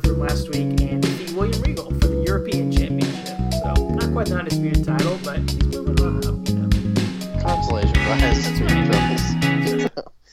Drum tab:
CC |----------------|----------------|----------------|----------------|
HH |x-x-x-x-x-x-x-x-|x-x-x-x-x-x-x-x-|x-x-x-x-x-x-x-x-|x-x-x-x-x-x-----|
SD |--------o-------|--------o-------|--------o-------|------o-o---o---|
T2 |----------------|----------------|----------------|--------------o-|
FT |----------------|----------------|----------------|---------------o|
BD |o-----o------o--|o-----o-------o-|------o------o--|o-----o---------|

CC |x---------------|
HH |--x-x-x-x-x-x-x-|
SD |--------o-------|
T2 |----------------|
FT |----------------|
BD |o-oo------------|